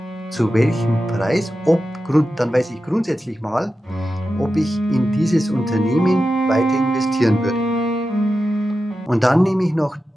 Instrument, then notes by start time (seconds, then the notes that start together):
cello
Already playing: F#3
0.37 A#2 F3
1.30 F#3
2.14 F3
3.85 F#2 F#3
4.27 G#3
5.55 A#3
5.98 C4
7.27 A#3
8.11 G#3
8.91 F#3